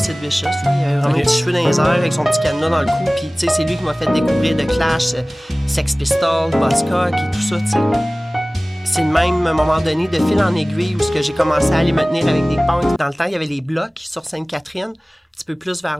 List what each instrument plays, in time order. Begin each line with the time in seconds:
Already playing: grand piano E5
0.02 upright bass F#2, hi-hat pedal, ride
0.44 grand piano F#5, ride
0.62 upright bass C#3, grand piano F5, ride
1.23 upright bass B2, grand piano A4, hi-hat pedal, ride
1.65 grand piano C#3 F3 G#3 C#4 C#5
1.84 upright bass A#2, grand piano C#5, ride
2.26 grand piano D#5
2.44 upright bass F#2, hi-hat pedal, ride
2.66 upright bass F2
2.86 upright bass C#2, grand piano F5, snare
3.06 upright bass F2, grand piano C#5, ride
3.47 grand piano D#5
3.67 upright bass A#1, hi-hat pedal, ride
4.07 grand piano F#3 A#3 B3 D#4 D#5
4.28 upright bass G#1, grand piano C#5, ride
4.68 grand piano B4, kick, ride
4.89 upright bass B1, hi-hat pedal
5.30 muted upright bass stroke, ride
5.49 upright bass C#2, ride
6.10 upright bass F2, grand piano C#5, hi-hat pedal, ride
6.52 grand piano D#3 G#3 A#3 C#4 E5, ride
6.71 upright bass F#2, grand piano F5, ride
7.13 grand piano F#5
7.32 upright bass G#2, hi-hat pedal, ride
7.73 grand piano G#3 A#3 C#4 D#4 G#5
7.92 upright bass A#2, grand piano F5, ride
8.34 grand piano F#5
8.54 upright bass F#2, hi-hat pedal, ride
8.96 grand piano F#5, ride
9.15 upright bass D#2, grand piano F5, ride
9.57 grand piano D#5, kick, ride
9.77 upright bass F2, hi-hat pedal
10.19 grand piano F#3 A#3 C4 D#4, ride
10.37 upright bass G#2, ride
10.79 snare
10.99 upright bass D#2, grand piano G#4, hi-hat pedal, ride
11.39 grand piano C5, ride
11.57 upright bass C#2, grand piano F3 G#3 C4 C#5, ride
11.61 grand piano D#4
11.97 grand piano D#5, muted upright bass stroke
12.21 upright bass C2, grand piano F3 G#3 C4 D#4, hi-hat pedal, ride
12.58 grand piano F5
12.82 upright bass A#1, grand piano F3 G#3 C4 F4, ride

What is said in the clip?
Sid Vicious, là. Il avait vraiment Ok. un petit cheveu dans les airs avec son petit cadenas dans le cou, puis tu sais, c'est lui qui m'a fait découvrir The Clash, euh, Sex Pistols, Buzzcock et tout ça, tu sais. C'est le même, à un moment donné, de fil en aiguille où ce que j'ai commencé à aller me tenir avec des punks. Dans le temps, il y avait les blocs sur Sainte-Catherine, un petit peu plus vers